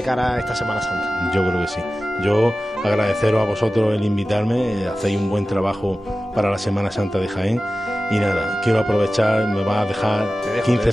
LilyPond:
<<
  \new Staff \with { instrumentName = "Harmonica" } { \time 12/8 \key g \major \tempo 4. = 66 r8 f''2~ f''16 d''8 f''8 d''8. d''4.~ | d''8 r1 r4. | r8 f''2~ f''16 d''8 f''8 d''8. d''4. | }
  \new Staff \with { instrumentName = "Steel-string acoustic guitar" } { \time 12/8 \key g \major << { r8 d'8 c'8 d'8 fis'8 d'4 d'8 c'2 | r8 f'8 b8 f'8 e'16 g'16 f'4 f'8 b8 f'8 g'8 f'8 | r8 f'8 b8 f'8 g'8 f'4 f'8 b8 f'8 e'16 g'16 f'8 | } \\ { d,4. d,4. d,4. d,8 e,8 fis,8 | g,4. g,4. g,4. g,4. | g,4. g,4. g,4. g,4. | } >> }
>>